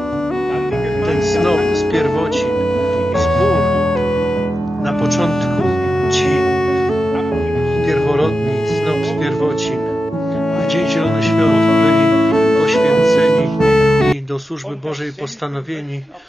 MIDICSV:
0, 0, Header, 1, 3, 480
1, 0, Start_track
1, 0, Key_signature, 3, "major"
1, 0, Tempo, 811908
1, 428, Time_signature, 3, 2, 24, 8
1, 2341, Tempo, 836820
1, 3781, Tempo, 879765
1, 4741, Tempo, 928793
1, 6181, Tempo, 851064
1, 7934, End_track
2, 0, Start_track
2, 0, Title_t, "Alto saxophone"
2, 0, Program_c, 0, 65
2, 0, Note_on_c, 0, 62, 63
2, 185, Note_on_c, 0, 66, 62
2, 194, Note_off_c, 0, 62, 0
2, 416, Note_off_c, 0, 66, 0
2, 420, Note_on_c, 0, 68, 73
2, 1123, Note_off_c, 0, 68, 0
2, 1134, Note_on_c, 0, 69, 65
2, 1369, Note_on_c, 0, 71, 73
2, 1378, Note_off_c, 0, 69, 0
2, 1852, Note_off_c, 0, 71, 0
2, 1856, Note_on_c, 0, 73, 77
2, 2341, Note_on_c, 0, 71, 66
2, 2349, Note_off_c, 0, 73, 0
2, 2659, Note_off_c, 0, 71, 0
2, 2811, Note_on_c, 0, 62, 70
2, 3288, Note_on_c, 0, 66, 79
2, 3297, Note_off_c, 0, 62, 0
2, 4013, Note_on_c, 0, 69, 68
2, 4021, Note_off_c, 0, 66, 0
2, 4241, Note_on_c, 0, 68, 74
2, 4250, Note_off_c, 0, 69, 0
2, 4734, Note_off_c, 0, 68, 0
2, 4737, Note_on_c, 0, 68, 76
2, 5233, Note_on_c, 0, 69, 54
2, 5240, Note_off_c, 0, 68, 0
2, 5707, Note_off_c, 0, 69, 0
2, 5710, Note_on_c, 0, 61, 72
2, 6190, Note_on_c, 0, 64, 99
2, 6199, Note_off_c, 0, 61, 0
2, 6919, Note_on_c, 0, 69, 85
2, 6928, Note_off_c, 0, 64, 0
2, 7153, Note_on_c, 0, 71, 94
2, 7162, Note_off_c, 0, 69, 0
2, 7533, Note_off_c, 0, 71, 0
2, 7629, Note_on_c, 0, 69, 98
2, 7872, Note_on_c, 0, 66, 88
2, 7880, Note_off_c, 0, 69, 0
2, 7934, Note_off_c, 0, 66, 0
2, 7934, End_track
3, 0, Start_track
3, 0, Title_t, "Grand piano"
3, 0, Program_c, 1, 0
3, 0, Control_c, 1, 64, 127
3, 0, Note_on_c, 1, 38, 38
3, 0, Note_on_c, 1, 50, 29
3, 0, Note_on_c, 1, 59, 33
3, 0, Note_on_c, 1, 62, 30
3, 0, Note_on_c, 1, 66, 35
3, 72, Note_off_c, 1, 50, 0
3, 72, Note_on_c, 1, 50, 31
3, 140, Note_off_c, 1, 59, 0
3, 190, Note_on_c, 1, 59, 30
3, 263, Note_off_c, 1, 50, 0
3, 311, Note_on_c, 1, 50, 34
3, 382, Note_off_c, 1, 59, 0
3, 413, Note_off_c, 1, 38, 0
3, 426, Note_on_c, 1, 35, 48
3, 430, Note_off_c, 1, 50, 0
3, 437, Control_c, 1, 64, 0
3, 439, Note_off_c, 1, 66, 0
3, 442, Note_off_c, 1, 62, 0
3, 520, Control_c, 1, 64, 127
3, 554, Note_on_c, 1, 42, 33
3, 674, Note_on_c, 1, 57, 37
3, 742, Note_off_c, 1, 42, 0
3, 792, Note_on_c, 1, 63, 36
3, 861, Note_off_c, 1, 57, 0
3, 902, Note_on_c, 1, 66, 39
3, 978, Note_off_c, 1, 63, 0
3, 1023, Note_on_c, 1, 63, 36
3, 1093, Note_off_c, 1, 66, 0
3, 1142, Note_on_c, 1, 57, 37
3, 1213, Note_off_c, 1, 63, 0
3, 1265, Note_on_c, 1, 63, 33
3, 1332, Note_off_c, 1, 57, 0
3, 1388, Note_on_c, 1, 57, 36
3, 1454, Note_off_c, 1, 63, 0
3, 1509, Note_on_c, 1, 42, 34
3, 1577, Note_off_c, 1, 57, 0
3, 1632, Note_on_c, 1, 57, 35
3, 1698, Note_off_c, 1, 42, 0
3, 1747, Note_on_c, 1, 42, 37
3, 1820, Note_off_c, 1, 57, 0
3, 1837, Note_off_c, 1, 35, 0
3, 1864, Note_on_c, 1, 40, 49
3, 1865, Note_off_c, 1, 42, 0
3, 1873, Control_c, 1, 64, 0
3, 1968, Control_c, 1, 64, 127
3, 1979, Note_on_c, 1, 47, 32
3, 2098, Note_on_c, 1, 56, 39
3, 2172, Note_off_c, 1, 47, 0
3, 2215, Note_on_c, 1, 62, 40
3, 2292, Note_off_c, 1, 56, 0
3, 2334, Note_on_c, 1, 66, 36
3, 2409, Note_off_c, 1, 62, 0
3, 2457, Note_on_c, 1, 62, 40
3, 2527, Note_off_c, 1, 66, 0
3, 2570, Note_on_c, 1, 56, 35
3, 2649, Note_off_c, 1, 62, 0
3, 2697, Note_on_c, 1, 62, 30
3, 2767, Note_off_c, 1, 56, 0
3, 2814, Note_on_c, 1, 56, 35
3, 2891, Note_off_c, 1, 62, 0
3, 2941, Note_on_c, 1, 47, 35
3, 3010, Note_off_c, 1, 56, 0
3, 3060, Note_on_c, 1, 56, 32
3, 3133, Note_off_c, 1, 47, 0
3, 3175, Note_on_c, 1, 47, 36
3, 3252, Note_off_c, 1, 56, 0
3, 3278, Note_off_c, 1, 40, 0
3, 3293, Note_on_c, 1, 42, 45
3, 3297, Note_off_c, 1, 47, 0
3, 3311, Control_c, 1, 64, 0
3, 3392, Control_c, 1, 64, 127
3, 3409, Note_on_c, 1, 49, 35
3, 3527, Note_on_c, 1, 57, 37
3, 3607, Note_off_c, 1, 49, 0
3, 3652, Note_on_c, 1, 61, 37
3, 3727, Note_off_c, 1, 57, 0
3, 3779, Note_on_c, 1, 66, 41
3, 3847, Note_off_c, 1, 61, 0
3, 3894, Note_on_c, 1, 61, 34
3, 3966, Note_off_c, 1, 66, 0
3, 4010, Note_on_c, 1, 57, 38
3, 4082, Note_off_c, 1, 61, 0
3, 4131, Note_on_c, 1, 61, 30
3, 4199, Note_off_c, 1, 57, 0
3, 4223, Note_off_c, 1, 42, 0
3, 4244, Note_on_c, 1, 40, 40
3, 4249, Note_off_c, 1, 61, 0
3, 4258, Control_c, 1, 64, 0
3, 4358, Control_c, 1, 64, 127
3, 4370, Note_on_c, 1, 47, 30
3, 4487, Note_on_c, 1, 52, 32
3, 4565, Note_off_c, 1, 47, 0
3, 4612, Note_on_c, 1, 62, 35
3, 4689, Note_off_c, 1, 52, 0
3, 4725, Note_off_c, 1, 40, 0
3, 4736, Note_on_c, 1, 45, 39
3, 4741, Note_off_c, 1, 62, 0
3, 4753, Control_c, 1, 64, 0
3, 4846, Control_c, 1, 64, 127
3, 4863, Note_on_c, 1, 57, 32
3, 4981, Note_on_c, 1, 52, 36
3, 5059, Note_off_c, 1, 57, 0
3, 5104, Note_on_c, 1, 61, 36
3, 5179, Note_off_c, 1, 52, 0
3, 5226, Note_on_c, 1, 64, 34
3, 5302, Note_off_c, 1, 61, 0
3, 5345, Note_on_c, 1, 61, 36
3, 5423, Note_off_c, 1, 64, 0
3, 5471, Note_on_c, 1, 64, 33
3, 5541, Note_off_c, 1, 61, 0
3, 5596, Note_on_c, 1, 61, 34
3, 5664, Note_off_c, 1, 64, 0
3, 5720, Note_on_c, 1, 52, 28
3, 5785, Note_off_c, 1, 61, 0
3, 5832, Note_on_c, 1, 57, 31
3, 5907, Note_off_c, 1, 52, 0
3, 5958, Note_on_c, 1, 52, 34
3, 6023, Note_off_c, 1, 57, 0
3, 6078, Note_on_c, 1, 57, 36
3, 6141, Note_off_c, 1, 52, 0
3, 6159, Note_off_c, 1, 45, 0
3, 6187, Note_off_c, 1, 57, 0
3, 6193, Control_c, 1, 64, 0
3, 6198, Note_on_c, 1, 45, 63
3, 6284, Control_c, 1, 64, 127
3, 6315, Note_on_c, 1, 52, 43
3, 6438, Note_on_c, 1, 57, 54
3, 6507, Note_off_c, 1, 52, 0
3, 6556, Note_on_c, 1, 61, 51
3, 6630, Note_off_c, 1, 57, 0
3, 6676, Note_on_c, 1, 64, 51
3, 6750, Note_off_c, 1, 61, 0
3, 6802, Note_on_c, 1, 61, 51
3, 6869, Note_off_c, 1, 64, 0
3, 6923, Note_on_c, 1, 57, 54
3, 6990, Note_off_c, 1, 61, 0
3, 7047, Note_on_c, 1, 61, 46
3, 7110, Note_off_c, 1, 57, 0
3, 7160, Note_on_c, 1, 57, 50
3, 7230, Note_off_c, 1, 61, 0
3, 7282, Note_on_c, 1, 52, 46
3, 7345, Note_off_c, 1, 57, 0
3, 7394, Note_on_c, 1, 57, 43
3, 7466, Note_off_c, 1, 52, 0
3, 7516, Note_on_c, 1, 52, 51
3, 7582, Note_off_c, 1, 57, 0
3, 7613, Note_off_c, 1, 45, 0
3, 7631, Note_off_c, 1, 52, 0
3, 7637, Control_c, 1, 64, 0
3, 7637, Note_on_c, 1, 37, 64
3, 7743, Control_c, 1, 64, 127
3, 7753, Note_on_c, 1, 49, 44
3, 7863, Note_on_c, 1, 57, 48
3, 7934, Note_off_c, 1, 37, 0
3, 7934, Note_off_c, 1, 49, 0
3, 7934, Note_off_c, 1, 57, 0
3, 7934, End_track
0, 0, End_of_file